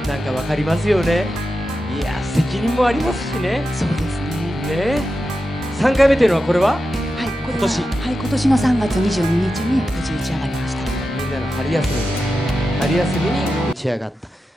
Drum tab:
CC |------|------|------|------|
RD |------|------|------|------|
HH |xxxxxx|xxxxxx|xxxxxx|xxxxxx|
SD |---o--|---o--|---o--|---o--|
BD |o--o--|o--o--|o--o--|o--o--|

CC |------|------|x-----|
RD |------|------|-xxxxx|
HH |xxxxxx|xxxxxx|------|
SD |---o--|---o--|---o--|
BD |o--o--|o--o--|o-o---|